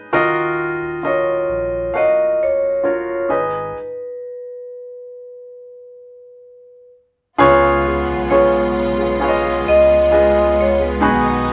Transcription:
Already playing: D#4 G#4 B4 D#5
0.12 D#1 D#3 F4 F#4 A#4 D#5
0.81 D#1
1.03 F4 F#4 A#4 D#5
1.07 C#5
1.48 A#1
1.94 D#1 F#4 A#4 D#5 F5 F#5
2.43 C#5
2.84 F4 F#4 A#4 C#5
3.29 G#1 D#4 G#4 B4 D#5
7.37 C#2 C#3 G#3 B3 F4 G#4 B4 C#5
7.84 G#3 B3 F4 G#4
8.08 B1
8.30 C#3 G#3 B3 F4 G#4 B4 C#5
8.98 B3 F4 G#4
9.20 B3 F4 G#4 B4 C#5
9.24 F5
9.29 D#5
9.44 B3 F4 G#4
9.66 C#2 G#3 B3 F4 G#4 D#5
10.11 C#3 G#3 B3 F4 G#4 B4 D#5
10.56 G#3 B3 F4 G#4
10.61 C#5
10.79 B3 F4 G#4 B4
11.01 B1 B2 D#3 F#3 B3 D#4 F#4 G#4 B4
11.47 F#3 B3

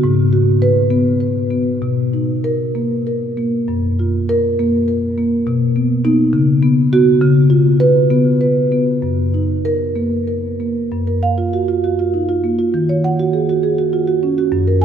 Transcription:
0.04 G#2
0.33 F#4
0.62 B4
0.90 B3
1.20 B4
1.51 B3
1.82 B2
2.13 D#4
2.44 A#4
2.75 A#3
3.07 A#4
3.37 A#3
3.68 F#2
3.99 F4
4.29 A#4
4.59 A#3
4.88 A#4
5.18 A#3
5.47 B2
5.76 B3
6.04 B3 D#4
6.33 C#3
6.62 B3
6.93 B3 F#4
7.22 C#3
7.50 F4
7.80 B4
8.10 B3
8.41 B4
8.72 B3
9.02 F#2
9.34 D#4
9.65 A#4
9.96 A#3
10.27 A#4
10.60 A#3
10.91 F#2
11.07 A#4
11.23 F5
11.38 F4
11.53 F#4
11.68 F4
11.84 F#4
11.99 F4
12.14 D#4
12.29 F4
12.44 A#3
12.59 F4
12.74 D#3
12.89 C#5
13.04 F#5
13.19 F#4
13.33 G#4
13.49 F#4
13.63 G#4
13.78 F#4
13.93 F4
14.08 F#4
14.23 C#4
14.38 F#4
14.52 F#2
14.67 A#4

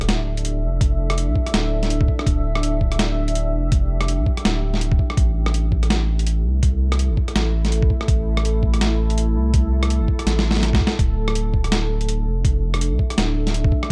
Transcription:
Already playing: D1 D4 A4 E5, sub drop
0.01 cross-stick, closed hi-hat
0.09 snare, closed hi-hat
0.37 closed hi-hat
0.45 closed hi-hat
0.63 F1
0.81 kick, closed hi-hat
1.10 cross-stick, closed hi-hat
1.18 closed hi-hat
1.28 C2
1.36 kick
1.47 cross-stick, closed hi-hat
1.53 D1, snare, closed hi-hat
1.83 snare, closed hi-hat
1.90 closed hi-hat
2.01 kick
2.08 kick
2.19 cross-stick
2.26 D1 G4, kick, closed hi-hat
2.55 cross-stick
2.63 closed hi-hat
2.81 kick
2.92 cross-stick, closed hi-hat
2.99 snare, closed hi-hat
3.28 closed hi-hat
3.35 closed hi-hat
3.54 F1
3.72 kick, closed hi-hat
4.01 cross-stick, closed hi-hat
4.08 closed hi-hat
4.19 C2
4.26 kick
4.37 cross-stick, closed hi-hat
4.45 D1, snare, closed hi-hat
4.74 snare
4.81 closed hi-hat
4.92 kick
4.99 kick
5.10 cross-stick
5.17 A1 A3 E4 A4, kick, closed hi-hat
5.46 cross-stick
5.54 closed hi-hat
5.72 kick
5.83 cross-stick, closed hi-hat
5.90 snare, closed hi-hat
6.19 closed hi-hat
6.27 closed hi-hat
6.45 C2
6.63 kick, closed hi-hat
6.92 cross-stick, closed hi-hat
6.99 closed hi-hat
7.10 G1
7.17 kick
7.28 cross-stick, closed hi-hat
7.35 A1, snare, closed hi-hat
7.65 snare, closed hi-hat
7.72 closed hi-hat
7.82 kick
7.90 kick
8.01 cross-stick
8.08 A1, kick, closed hi-hat
8.37 cross-stick
8.45 closed hi-hat
8.63 kick
8.74 cross-stick, closed hi-hat
8.81 snare, closed hi-hat
9.10 closed hi-hat
9.18 closed hi-hat
9.35 C2
9.54 kick, closed hi-hat
9.83 cross-stick, closed hi-hat
9.90 closed hi-hat
10.01 G1
10.08 kick
10.19 cross-stick, closed hi-hat
10.26 A1, snare, closed hi-hat
10.39 snare
10.51 snare
10.55 snare, closed hi-hat
10.60 snare
10.63 snare, closed hi-hat
10.65 snare
10.73 kick, snare
10.81 kick
10.87 snare
10.99 D1 D4 E5, kick, closed hi-hat
11.28 cross-stick
11.35 closed hi-hat
11.54 kick
11.64 cross-stick, closed hi-hat
11.72 snare, closed hi-hat
12.01 closed hi-hat
12.09 closed hi-hat
12.26 F1
12.45 kick, closed hi-hat
12.74 cross-stick, closed hi-hat
12.81 closed hi-hat
12.91 C2
12.99 kick
13.10 cross-stick, closed hi-hat
13.18 D1, snare, closed hi-hat
13.47 snare, closed hi-hat
13.54 closed hi-hat
13.64 kick
13.72 kick
13.83 cross-stick

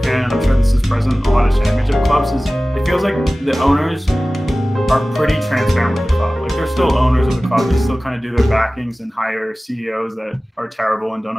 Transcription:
0.03 G#1 G4 A#4, kick, hi-hat pedal, ride
0.30 E3 A#3 D#4 G#4 A#4 C#5, ride
0.43 F#1, kick, ride
0.84 G#1, kick, hi-hat pedal, ride
1.11 ride
1.24 F1 F3 G#3 D#4 G4, kick, ride
1.54 G#4 C5
1.65 G1 C5 D#5, kick, hi-hat pedal, ride
1.92 F3 G#3 D#4 G4 C#5 F5, ride
2.05 A#1, kick, ride
2.45 C2 D#5, kick, hi-hat pedal, ride
2.49 C5
2.74 G#4 C5
2.85 D#2 B4, kick, ride
2.91 G4
3.14 D#3 B3 C#4 G4
3.26 E2, kick, hi-hat pedal, ride
3.53 A4, snare, ride
3.58 F#4
3.67 F#2
4.07 G2 D#3 B3 C#4 F#4, kick, hi-hat pedal, ride
4.35 ride
4.47 G#2 C3 G#3 A#3 G5, kick, ride
4.75 G#4 C5
4.88 A#2, kick, hi-hat pedal, ride
5.15 C5 D#5, ride
5.28 G#2 C5 D#5, kick, ride
5.42 snare
5.56 C5, snare
5.60 G#4
5.67 F2 C3 G#3 A#3 A#4, kick, hi-hat pedal, ride
5.96 A#4 C#5, ride
6.09 D#2 G#4 C5, kick, ride
6.36 G4 A#4
6.49 C#2 G#4 C5, kick, hi-hat pedal, ride
6.76 C3 G#3 A#3 G4 G#4 C5, ride
6.90 C2, kick, ride
7.17 C3 G#3 A#3 G4
7.30 A#1, hi-hat pedal, high tom
7.43 high tom
7.57 C3 G#3 A#3 G4, snare
7.70 G#1 C3 G#3 A#3 G4 G#4, kick, snare
8.37 G#1 C3 G#3 A#3 G4 G#4, kick, snare, crash

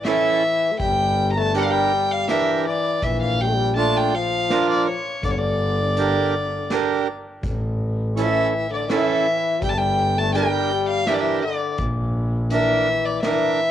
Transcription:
0.05 E3 C#4 E4 A4 E5, snare, closed hi-hat
0.72 A3
0.79 G1 G3 G5, kick, closed hi-hat
1.32 A#5
1.37 A3 A5
1.54 G3 D4 G4 A#4 G5, closed hi-hat
1.63 F5
1.70 G3 G5
2.11 F5
2.28 E3 D4 G4 A#4 E5, snare, closed hi-hat
2.68 D5
3.02 A#1 E3 E5, kick, closed hi-hat
3.22 F5
3.41 G3 G5
3.48 A3
3.55 G3
3.76 A3 D4 F4 D5 A5, closed hi-hat
3.97 G5
4.15 F3 F5
4.50 D4 F4 A#4, snare, closed hi-hat
4.70 D5
4.89 C#5
5.23 G1 D3 D5, kick, closed hi-hat
5.31 C#5
5.38 D3 D5
5.97 D4 G4 A#4, closed hi-hat
6.70 D4 G4 A#4, snare, closed hi-hat
7.43 A1, kick, closed hi-hat
8.16 E3 C#4 E4 A4, closed hi-hat
8.20 F3 E5
8.30 E3
8.70 D3 D5
8.89 E3 C#4 E4 A4 E5, snare, closed hi-hat
9.62 G1 G3 G5, kick, closed hi-hat
9.69 A5
9.77 G3 G5
10.18 A3 A5
10.34 G3 D4 G4 A#4 G5, closed hi-hat
10.42 A3
10.49 G3
10.89 F5
11.07 E3 D4 G4 A#4 E5, snare, closed hi-hat
11.14 D5
11.20 E3 E5
11.43 D3 D5
11.78 A#1, kick, closed hi-hat
12.50 E3 D4 A#4 E5, closed hi-hat
13.05 D5
13.23 E3 D4 A#4 E5, snare, closed hi-hat

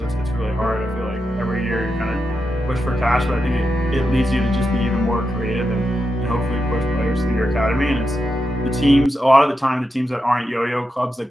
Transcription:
Already playing: B1 B2 D3 B3 F#4 B4
0.61 A3
1.16 F#3
1.71 E3
2.13 D4
2.30 D3
2.86 D3
3.43 E3
3.99 G3
5.12 F#3
6.26 D3
7.39 D3

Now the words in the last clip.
It's it's really hard. I feel like every year you're kind of push for cash, but I think it, it leads you to just be even more creative and and hopefully push players through your academy. And it's the teams, a lot of the time, the teams that aren't yo yo clubs that